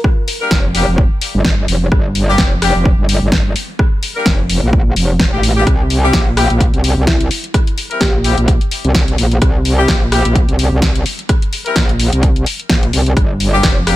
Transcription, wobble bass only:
0.51 F1
0.88 F1
1.35 G1
1.68 F1
1.92 G1
2.39 F1
2.75 F1
2.99 G1
3.22 G1
4.26 F1
4.63 A#1
4.96 F1
5.33 A1
5.67 C2
6.14 A#1
6.50 A#1
6.74 C2
6.97 C2
8.01 A#1
8.38 A#1
8.85 C2
9.18 A#1
9.42 C2
9.89 A#1
10.25 A#1
10.48 C2
10.72 C2
11.76 A#1
12.13 C2
12.70 A#1
12.93 C2
13.17 G1
13.64 F1

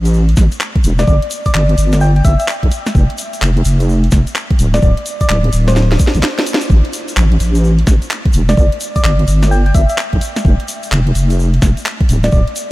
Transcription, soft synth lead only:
0.99 D5
1.07 D5
1.46 D5
1.54 D5
2.01 G5
2.16 G5
2.25 E5
2.40 E5
4.74 D5
4.83 D5
5.21 D5
5.29 D5
5.68 C5
5.76 C5
8.49 D5
8.57 D5
8.96 D5
9.04 D5
9.51 G5
9.66 G5
9.75 E5
9.90 E5
12.24 D5
12.32 D5

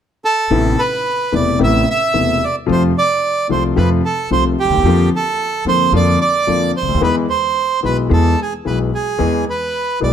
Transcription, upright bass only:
0.50 A1
1.33 E1
1.61 A1
2.14 E1
2.69 F2
3.50 C2
3.77 F2
4.31 C2
4.65 D2
4.70 D#2
4.77 E2
4.84 F2
5.65 F2
5.93 F2
6.48 F2
6.82 C#2
6.88 D2
6.95 D#2
7.02 E2
7.84 B1
8.11 E2
8.66 B1
9.20 E2
10.02 B1

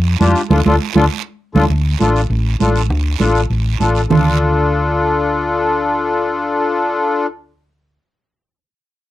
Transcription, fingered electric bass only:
Already playing: F2
0.21 F2
0.50 D2
0.65 D2
0.95 D2
1.55 D2
1.70 D2
2.00 A1
2.30 A1
2.60 A1
2.90 D2
3.20 A1
3.50 A1
3.80 A1
4.10 D2

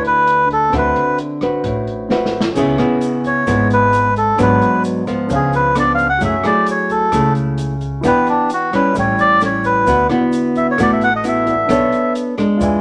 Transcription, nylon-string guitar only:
Already playing: D3 D4 E4 B4
0.73 D3 C4 F#4 B4
1.42 C4 F#4 B4
1.65 A2
2.10 C4 F#4 B4
2.56 C#3 B3 E4 G#4
2.79 B3 E4 G#4
3.47 G#2 B3 E4 G#4
4.38 G#2 F#3 B3 D4
5.07 F3 B3
5.30 C#3
5.76 F3 B3 D4
6.21 F#3 A3 E4 G#4
6.45 A3 E4 G#4
7.12 C#3 A3 E4 G#4
8.04 E3 B3 D4 G4
8.73 G3 C#4 E4
8.96 A2
9.42 G3 C#4 E4
9.87 D3 B3 E4 F#4
10.10 B3 E4 F#4
10.79 A3 B3 E4 F#4
11.24 B3 E4 F#4
11.69 B3 D4 A4 C#5
12.38 G#3 D4
12.61 E3

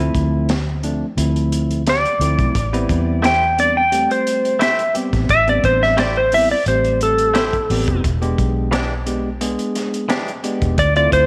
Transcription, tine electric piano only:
0.00 F3 A3 C4 E4
0.83 F3 A3 C4 D4
1.17 F3 A3 C4 E4
2.21 F3 A3 C4 E4
2.73 G3 B3 C4 E4
3.58 G3 B3 C4 D4
3.92 G3 A3 C4 G4
4.95 G3 B3 C4 G4
5.47 G3 B3 C4 D4
6.33 G3 B3 C4 E4
6.68 G3 A3 C4 G4
7.70 G3 B3 C4 G4
8.22 G#3 B3 D4 G4
9.06 G#3 B3 D4 G4
9.41 G#3 B3 D4 G#4
10.44 G#3 B3 D4 G4
10.96 A3 C4 E4 F4

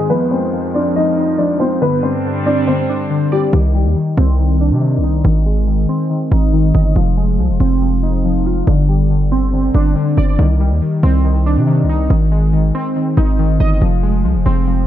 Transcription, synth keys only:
Already playing: D#3 G#3 C4 D#4 D#5
0.11 F3
0.32 G#3
0.53 F3
0.74 C4
0.96 F3
1.17 D#4
1.39 F3
1.60 F4
1.82 D3
2.03 G3
2.25 D3
2.46 C4
2.67 D3
2.89 D4
3.10 D3
3.32 D5
3.53 D#3
3.75 G3
3.96 D#3
4.18 C4
4.39 D#3
4.61 D4
4.81 D#3
5.03 D#4
5.25 D#3
5.46 G#3
5.67 D#3
5.89 C4
6.10 D#3
6.31 D#4
6.53 D#3
6.74 D#5
6.96 F3
7.17 G#3
7.39 F3
7.60 C4
7.82 F3
8.03 D#4
8.25 F3
8.46 F4
8.67 D3
8.89 G3
9.10 D3
9.32 C4
9.53 D3
9.75 D4
9.96 D3
10.18 D5
10.39 D#3
10.60 G3
10.82 D#3
11.03 C4
11.25 D#3
11.46 D4
11.67 D#3
11.89 D#4
12.10 D#3
12.32 G#3
12.53 D#3
12.75 C4
12.96 D#3
13.17 D#4
13.39 D#3
13.60 D#5
13.82 F3
14.03 G#3
14.25 F3
14.46 C4
14.67 F3

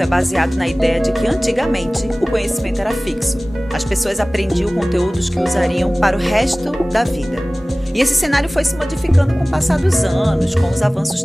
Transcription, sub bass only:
0.03 F2
0.35 C#2
0.67 F#1
1.63 E1
1.95 E1
2.27 G#1
2.58 F#1
2.90 E1
3.22 A1
4.18 C#2
4.82 C#2
5.14 F2
5.46 C#2
5.78 F#1
6.74 E1
7.05 E1
7.37 G#1
7.69 F#1
8.01 E1
8.33 A1
9.29 C#2
9.93 C#2
10.24 F2
10.56 C#2

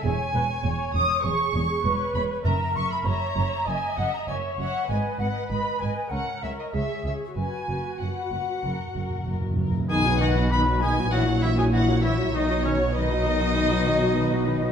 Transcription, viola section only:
0.03 G#4
0.33 B4
0.64 C#5
1.24 G#4
1.84 B4
2.45 A#4
3.05 C#5
3.67 D#5
4.29 C#5
4.90 B4
6.12 A#4
6.74 G#4
7.37 F#4
9.89 D#3 D#4
10.04 F#3 F#4
10.19 D#3 D#4
10.35 F#3 F#4
10.51 D#3 D#4
10.66 F#3 F#4
10.81 D#3 D#4
10.97 F#3 F#4
11.11 E3 E4
11.26 F#3 F#4
11.41 E3 E4
11.57 F#3 F#4
11.73 E3 E4
11.88 F#3 F#4
12.03 E3 E4
12.18 F#3 F#4
12.33 D#3 D#4
12.48 F#3 F#4
12.64 D#3 D#4
12.79 F#3 F#4
12.94 D#3 D#4
13.10 F#3 F#4
13.25 D#3 D#4
13.40 F#3 F#4
13.55 D#3 D#4
13.71 F#3 F#4
13.86 D#3 D#4
14.02 F#3 F#4
14.17 D#3 D#4
14.31 F#3 F#4
14.47 D#3 D#4
14.62 F#3 F#4

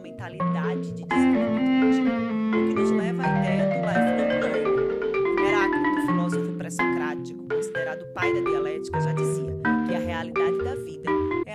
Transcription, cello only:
1.11 C4
1.35 A3
1.41 A#3
1.47 A3
1.57 C4
2.06 A#3
2.29 A3
2.77 A3
3.01 F3
3.25 G3
3.49 G3
3.66 G3
3.72 F3
3.97 D#3

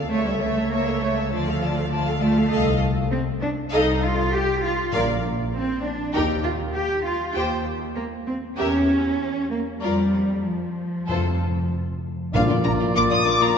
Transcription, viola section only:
Already playing: A4
0.11 C#5
0.25 A4
0.40 C#5
0.55 A4
0.70 C#5
0.86 A4
1.01 C#5
1.16 A4
1.31 F4
1.47 A4
1.61 F4
1.77 A4
1.92 F4
2.07 A4
2.22 F4
2.37 A4
2.52 A4
3.72 A4
4.92 A#4
6.14 G4
7.35 G4
8.56 G4
9.82 F4
11.09 F4

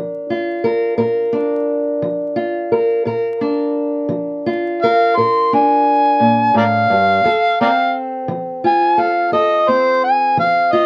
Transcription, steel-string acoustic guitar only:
Already playing: F3 D4 A#4
0.30 F4
0.64 A#4
0.97 A#2 A#4
1.32 D4
2.02 F3
2.36 F4
2.72 A#4
3.06 A#2 A#4
3.41 D4
4.09 F3
4.46 F4
4.84 A#4
5.17 A#2 A#4
5.53 D4
6.20 A#2
6.54 A2
6.90 G2
7.24 F2 A4
7.61 C4
8.28 F3
8.64 F4
8.97 A4
9.32 F2 A4
9.68 C4
10.37 F3
10.73 F4

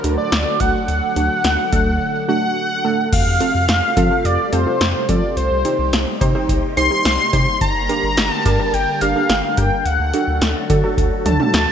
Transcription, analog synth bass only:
0.04 D2
0.32 D2
0.60 C2
0.88 D2
1.16 D2
1.44 D2
1.73 D2
1.86 D2
3.13 F2
3.26 F2
3.55 F2
3.69 F2
3.97 F3
4.25 F2
4.53 F2
4.81 F2
5.09 F3
5.37 C2
5.51 C2
5.79 C2
5.93 C2
6.21 C3
6.49 C2
6.77 C2
7.05 C2
7.33 C3
7.61 G1
7.75 G1
8.03 G1
8.17 G1
8.46 G2
8.74 G1
9.02 G1
9.29 G1
9.58 G2
9.86 D2
10.00 D2
10.28 D2
10.42 D2
10.70 D3
10.98 D2
11.26 D2
11.54 D2

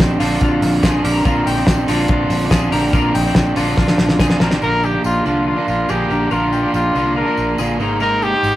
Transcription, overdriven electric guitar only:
Already playing: F3 C4 D4
0.20 D3 F3 C4 D4
0.83 D3 F3 C4 D4
1.04 D3 F3 C4 D4
1.25 A#2 D3 F3 C4 D4
1.56 F3 C4 D4
1.87 D3 F3 C4 D4
2.50 D3 F3 C4 D4
2.71 D3 F3 C4 D4
2.93 A#2 D3 F3 C4 D4
3.25 F3 C4 D4
3.56 D3 F3 C4 D4
4.19 D3 F3 C4 D4
4.40 D3 F3 C4 D4
4.62 A#2 D3 F3 A#3 D4
4.93 F3 A#3 D4
5.25 D3 F3 A#3 D4
5.56 F3 A#3 D4
5.88 D3 F3 A#3 D4
6.09 D3 F3 A#3 D4
6.31 A#2 D3 F3 A#3 D4
6.62 F3 A#3 D4
6.94 D3 F3 A#3 D4
7.26 F3 A#3 D4
7.58 D3 F3 A#3 D4
7.80 A#3 D#4 G#4 C5
8.01 G#3 A#3 D#4 G#4 C5
8.32 D#4 C5

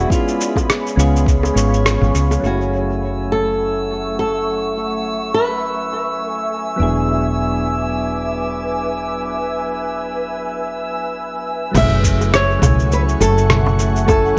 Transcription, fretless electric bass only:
0.97 C#2
1.56 G#1
2.01 G#1
2.15 C#2
2.43 F#1
6.80 E1
11.75 F#1
12.62 C#2
13.20 F#1

